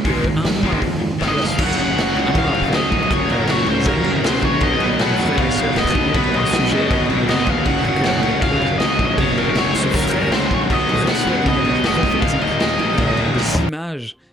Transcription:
0.05 G#1 G#2 D#3 G#3, kick, open hi-hat
0.24 G#1 G#2 D#3, kick
0.43 G#1 G#2 D#3, snare, open hi-hat
0.63 G#1 G#2 D#3 G#3, kick
0.72 kick
0.81 F2 G#2 D#3, kick, open hi-hat
0.99 G#2 D#3
1.19 G#1 G#2 D#3 G#3, snare
1.28 D#5
1.39 F1 G#2 D#3, snare
1.47 F5
1.57 F#1 F#2 C#3 F#3, kick, crash
1.63 F#5
1.76 F#1 F#2 C#3 F#3, crash
1.94 F#1 F#2 C#3 F#3, crash
1.99 F#5, snare
2.14 C#2 F#2 C#3 F#3, crash
2.33 D#1 F#2 C#3 F#3, kick, crash
2.38 F5
2.53 F#1 F#2 C#3 F#3, crash
2.72 C#2 F#2 C#3 F#3 D#5, snare, crash
2.92 A#1 F#2 C#3 F#3, kick, crash
3.10 F#1 F#2 C#3 F#3 C#5, kick, crash
3.28 F#1 F#2 C#3 F#3 A#4, crash
3.47 F#1 F#2 C#3 F#3 C#5, snare, crash
3.66 C#2 F#2 C#3 F#3 C5, crash
3.85 D#1 F#2 C#3 F#3 A#4, kick, crash
4.04 F#1 F#2 C#3 F#3, crash
4.24 C#2 F#2 C#3 F#3 C5, snare, crash
4.42 A#1 F#2 C#3 F#3 C#5, kick, crash
4.60 B1 B2 F#3 B3 D#5, kick, crash
4.80 B1 B2 F#3 B3, crash
4.98 B1 B2 F#3 B3 F#5, snare, crash
5.16 F#2 B2 F#3 B3, crash
5.36 G#1 B2 F#3 B3, kick, crash
5.40 F5
5.55 B1 B2 F#3 B3, crash
5.75 F#1 B2 F#3 B3 D#5, snare, crash
5.95 D#2 B2 F#3 B3, kick, crash
6.13 B1 B2 F#3 B3 B4, kick, crash
6.32 B1 B2 F#3 B3 D#5, crash
6.52 B1 B2 F#3 B3, snare, crash
6.70 F#2 B2 F#3 B3, crash
6.89 G#1 B2 F#3 B3, kick, crash
7.09 B1 B2 F#3 B3, crash
7.28 F#1 B2 F#3 B3 D#5, snare, crash
7.46 D#2 B2 F#3 B3 F5, kick, crash
7.65 F#1 F#2 C#3 F#3 F#5, kick, crash
7.85 F#1 F#2 C#3 F#3, crash
8.02 F#1 F#2 C#3 F#3 F#5, snare, crash
8.23 C#2 F#2 C#3 F#3, crash
8.41 D#1 F#2 C#3 F#3 F5, kick, crash
8.59 F#1 F#2 C#3 F#3, crash
8.79 C#2 F#2 C#3 F#3 D#5, snare, crash
8.98 A#1 F#2 C#3 F#3, kick, crash
9.17 F#1 F#2 C#3 F#3 C#5, kick, crash
9.37 F#1 F#2 C#3 F#3 A#4, crash
9.55 F#1 F#2 C#3 F#3 C#5, snare, crash
9.74 C#2 F#2 C#3 F#3 C5, crash
9.93 D#1 F#2 C#3 F#3 A#4, kick, crash
10.11 F#1 F#2 C#3 F#3, crash
10.31 C#2 F#2 C#3 F#3 C5, snare, crash
10.50 A#1 F#2 C#3 F#3 C#5, kick, crash
10.69 B1 B2 F#3 B3 D#5, kick, crash
10.89 B1 B2 F#3 B3, crash
11.07 B1 B2 F#3 B3 F#5, snare, crash
11.27 F#2 B2 F#3 B3, crash
11.46 G#1 B2 F#3 B3 D#5, kick, crash
11.64 B1 B2 F#3 B3, crash
11.84 F#1 B2 F#3 B3 D#5, snare, crash
12.03 C#2 B2 F#3 B3, kick, crash
12.21 D#1 D#2 A#2 D#3 F5, kick, crash
12.40 D#1 D#2 A#2 D#3 D#5, crash
12.59 D#1 D#2 A#2 D#3, snare, crash
12.78 A#1 D#2 A#2 D#3, crash
12.97 C#2 D#2 A#2 D#3, kick, crash
13.16 D#1 D#2 A#2 D#3, crash
13.35 A#1 D#2 A#2 D#3, snare
13.54 G1 D#2 A#2 D#3, floor tom

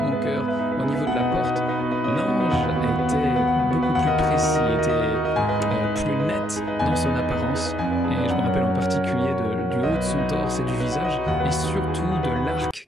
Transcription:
Already playing: G#2 B3 G#4
0.00 B4 E5
0.12 B3 B4
0.24 B4 E5
0.36 B3 G#4
0.48 B4 E5
0.59 D#4 E5
0.72 B4 E5
0.83 B3 G#4
0.95 B4 E5
1.07 B2 F#5
1.19 D#4 B4 D#5
1.31 B3 F#4
1.44 D#4 B4 D#5
1.55 B3 B4
1.68 D#4 B4 D#5
1.79 B3 F#4
1.91 D#4 B4 D#5
2.04 C#4 D#5
2.16 D#4 B4 D#5
2.27 B3 F#4
2.40 D#4 B4 D#5
2.51 D#2 F#5
2.63 B4 F#5
2.76 B3 F#4
2.88 B4 F#5
2.99 B3 B4
3.12 B4 F#5
3.24 B3 F#4
3.36 B4 F#5
3.48 F#5
3.59 B4 F#5
3.70 B3 F#4
3.83 B4 F#5
3.95 D#2 F#5
4.07 A#4 D#5
4.19 D#4 F#4
4.31 A#4 D#5
4.43 D#4 A#4
4.55 A#4 D#5
4.67 D#4 F#4
4.78 A#4 D#5
4.90 D#5
5.01 A#4 D#5
5.13 D#4 F#4
5.25 A#4 D#5
5.36 G#2 G#5
5.49 B4 D#5
5.60 D#4 G#4
5.71 B4 D#5
5.84 D#4 B4
5.95 B4 D#5
6.08 D#4 G#4
6.20 B4 D#5
6.32 D#5
6.43 B4 D#5
6.56 D#4 G#4
6.68 B4 D#5
6.79 E2 G#5
6.92 B4 D#5
7.04 D#4 G#4
7.18 B4 D#5
7.30 D#4 B4
7.42 B4 D#5
7.54 D#4 G#4
7.65 B4 D#5
7.79 F2 G#5
7.91 B4 D5
8.04 D4 G#4
8.17 B4 D5
8.30 F#2 F#5
8.44 A#4 C#5
8.56 C#4 F#4
8.69 A#4 C#5
8.82 C#4 A#4
8.94 A#4 C#5
9.07 C#4 F#4
9.19 A#4 C#5
9.32 C#5
9.45 A#4 C#5
9.58 C#4 F#4
9.70 A#4 C#5
9.83 B1 D#5
9.95 B4
10.06 F#4
10.18 D#4 D#5
10.32 F#4
10.43 G#4
10.55 F#4
10.68 D#4 D#5
10.80 B4
10.92 F#5
11.05 D#5
11.17 D#4 F#4
11.26 D#1 D#2 F#5
11.40 B4
11.51 F#4
11.64 D#4 F#5
11.76 F#4
11.87 G#4
11.98 F#4
12.12 D#4 F#5
12.23 B4
12.36 F#5
12.49 B4
12.61 D#4 F#4

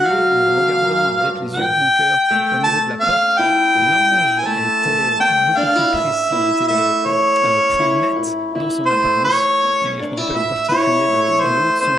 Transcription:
Already playing: A3 F#4
0.06 F#3 F5
0.46 E2
0.83 F#2
1.19 G2
1.55 A2 G5
2.31 A3
2.64 E3 A5
3.00 C#4 F5
3.38 E4 G5
3.74 A2
4.12 E4
4.39 G#5
4.46 A3 A5
4.85 E3
5.20 C#4 G5
5.57 D4 F5
5.75 E4
5.94 A2 E5
6.32 E4
6.68 A3 E5
7.05 E3 C#5
7.43 C#4
7.80 E4
8.16 A2
8.55 E4
8.86 C5
8.91 A3
9.24 E3 C#5
9.64 C#4
10.00 D4
10.17 E4
10.33 A2 E5
10.69 E4 C#5
11.07 A3
11.41 E3 C5
11.80 C#4 C5

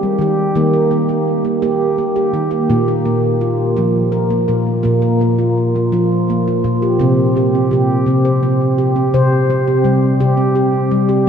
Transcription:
0.03 G3
0.19 D#3 G4
0.55 D#3 A#3
0.73 A#4
0.91 A#3
1.09 G4
1.45 A#3
1.62 A#3 G4
1.98 A#3
2.16 G4
2.34 D#3 A#3
2.51 G4
2.70 A#2 A#3
2.88 A#4
3.05 A#3
3.41 F4
3.77 F3 A#3
4.12 A#4
4.30 A#3
4.48 A#2 A#4
4.83 A#2 A#3
5.02 A#4
5.21 A#3
5.39 F4
5.76 A#3
5.92 F3 F4
6.30 A#3
6.48 F4
6.64 A#2 A#3
6.82 G4
6.99 C3 C4
7.37 G4
7.55 C4
7.71 C3 G4
8.06 C3 C4
8.25 C5
8.43 C4
8.78 G4
8.96 C4
9.14 C3 C5
9.50 C4
9.67 G4
9.84 C3 G3
10.20 C3 G4
10.37 C4
10.55 G4
10.91 G3
11.09 G4

